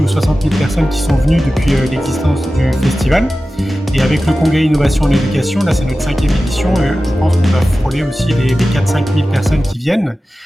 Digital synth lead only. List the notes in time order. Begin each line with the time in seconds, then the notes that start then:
1.09 C5
1.28 C5
1.38 D5
2.54 C5
2.73 C5
3.12 E5
3.30 E5
4.28 F5
5.03 C5
5.42 A#4
5.71 C5
5.89 C5
6.00 D#5
6.76 F5
6.86 F5
8.02 D5
8.20 D5
8.31 A#4
8.49 A#4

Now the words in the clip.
ou 60 000 personnes qui sont venues depuis l'existence du festival. Et avec le congrès Innovation en éducation, là, c'est notre cinquième édition, et je pense qu'on doit frôler aussi les, les 4-5 000 personnes qui viennent.